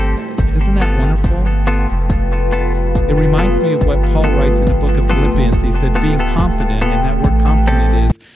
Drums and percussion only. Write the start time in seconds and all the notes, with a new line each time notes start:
0.38 kick, shaker
0.81 shaker
1.24 kick, shaker
2.10 kick, shaker
2.95 kick, shaker
3.38 shaker
3.81 kick, shaker
4.24 shaker
4.67 kick, shaker
5.09 shaker
5.53 kick, shaker
6.38 kick, shaker
6.81 shaker
7.24 kick, shaker
7.66 shaker